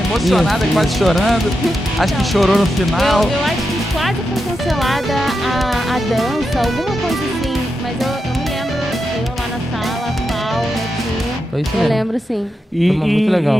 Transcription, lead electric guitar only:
4.60 4.81 D5 medium
4.81 5.03 B4 medium
5.04 5.26 A4 medium
5.27 5.49 G4 medium
5.50 5.72 D5 loud
5.73 5.95 B4 loud
5.95 6.17 A4 medium
6.19 6.40 G4 medium
6.42 6.63 D5 medium
6.64 6.86 B4 medium
6.88 7.10 A4 medium
7.10 7.32 G4 medium
7.33 7.54 E4 loud
8.02 8.46 G5 loud
8.47 8.69 E5 medium
8.69 8.91 D5 loud
8.93 9.14 E5 loud
9.82 10.27 G5 loud
10.29 10.51 E5 medium
10.51 10.74 D5 loud
10.75 10.97 G5 loud

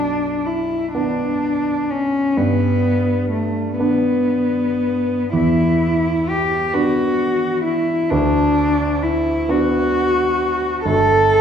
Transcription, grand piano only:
0.00 2.33 B1 soft
0.95 2.33 B3 soft
0.95 2.33 D4 soft
2.37 5.30 G2 soft
3.79 5.30 B3 soft
3.79 5.30 D4 soft
5.33 8.08 E2 soft
6.74 8.07 B3 soft
6.74 8.08 D4 soft
8.11 10.81 D2 soft
9.49 10.81 B3 soft
9.49 10.82 D4 soft
10.86 11.40 G1 soft

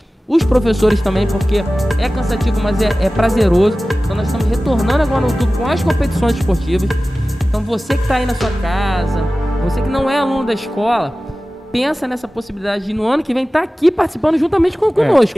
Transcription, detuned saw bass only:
0.41 1.35 G1 loud
1.66 2.17 C2 medium
2.16 2.33 G1 loud
2.41 3.35 G1 loud
4.04 4.35 D2 medium
4.41 5.35 C2 loud
5.66 6.17 E2 medium
6.15 6.33 C2 loud
6.41 7.35 C2 loud
8.04 8.35 G1 medium
8.41 9.87 G1 loud

